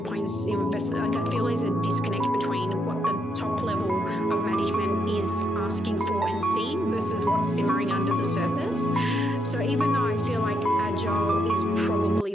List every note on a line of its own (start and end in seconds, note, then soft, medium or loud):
0.00 3.01 A2 medium
0.00 3.01 E3 medium
0.00 3.01 B3 medium
0.00 3.01 C#4 medium
0.00 3.01 G#4 medium
0.00 0.47 C#6 medium
0.51 0.91 B5 medium
0.94 1.14 C#6 medium
1.15 1.35 D6 medium
1.35 2.16 C#6 loud
2.20 2.60 B5 medium
3.04 6.39 F#2 medium
3.04 6.39 F#3 medium
3.04 6.39 A3 medium
3.04 6.39 E4 medium
3.04 6.39 G#4 medium
3.04 3.85 C#6 loud
3.89 4.29 B5 medium
4.31 4.51 C#6 medium
4.53 4.73 D6 medium
4.74 5.54 C#6 loud
6.01 6.21 B5 medium
6.22 6.42 A5 medium
6.43 9.78 A2 medium
6.43 9.78 E3 medium
6.43 9.78 B3 medium
6.43 9.78 C#4 medium
6.43 12.21 G#4 medium
6.43 7.23 C#6 loud
7.27 7.67 B5 medium
7.69 7.89 C#6 medium
7.91 8.11 D6 medium
8.11 8.92 C#6 loud
8.96 9.36 B5 medium
9.80 12.21 F#2 medium
9.80 12.21 F#3 medium
9.80 12.21 A3 medium
9.80 12.21 E4 medium
9.80 10.61 C#6 loud
10.65 11.05 B5 medium
11.07 11.28 C#6 medium
11.29 11.49 D6 medium
11.50 12.21 C#6 loud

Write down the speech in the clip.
points investment. Like I feel there's a disconnect between what the top level of management is asking for and seeing versus what's simmering under the surface. So even though I feel like agile is probably